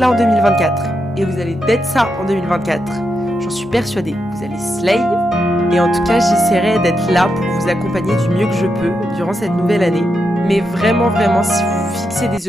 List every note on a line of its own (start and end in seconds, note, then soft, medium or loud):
0.00 2.05 F#2 medium
0.00 0.83 A3 soft
0.00 1.20 F#4 soft
0.00 0.44 D#5 medium
0.00 2.05 F#5 medium
0.10 1.60 C#4 soft
0.10 0.73 F5 medium
0.46 2.05 C#3 soft
0.46 1.60 D#5 medium
0.84 2.05 A3 soft
1.22 2.05 F#4 soft
1.61 5.36 C#4 soft
1.61 2.05 D#5 medium
2.02 5.36 C#2 soft
2.02 5.36 C#5 soft
2.44 4.10 G#3 soft
2.87 4.49 F4 soft
3.27 4.90 C4 soft
3.71 5.36 G#2 soft
4.12 5.58 G#3 soft
4.50 8.40 F4 soft
4.90 5.83 C4 soft
4.90 6.07 F5 medium
5.31 8.12 F2 soft
5.31 6.74 D#5 medium
5.59 6.96 G#3 soft
5.70 9.60 G#5 medium
5.84 6.53 C4 soft
6.07 7.40 G#4 soft
6.07 9.98 F5 medium
6.31 7.63 D#4 soft
6.54 7.19 C4 soft
6.75 8.12 C3 soft
6.75 8.12 D#5 medium
6.97 8.29 G#3 soft
7.08 7.65 A#4 medium
7.20 7.84 C4 soft
7.41 8.78 G#4 soft
7.41 8.12 C5 medium
7.65 8.12 D#4 soft
7.85 8.11 C4 soft
8.08 10.83 A#2 soft
8.08 8.42 C#5 medium
8.31 9.69 G#3 soft
8.43 12.33 C#5 medium
8.56 9.23 A#3 soft
8.79 10.13 G#4 soft
9.02 10.35 C#4 soft
9.24 9.91 A#3 soft
9.47 10.83 F3 soft
9.70 11.03 G#3 soft
9.92 10.58 A#3 soft
10.14 11.48 G#4 soft
10.36 11.69 C#4 soft
10.59 11.25 A#3 soft
10.80 12.38 F#2 soft
10.80 11.48 D#5 medium
11.04 12.35 G#3 soft
11.15 11.41 F5 medium
11.26 11.92 A#3 soft
11.42 11.53 F5 soft
11.49 12.38 G#4 soft
11.49 12.38 D#5 medium
11.70 12.38 C#4 soft
11.93 12.38 A#3 soft
12.15 12.38 C#3 soft
12.15 12.38 F#5 medium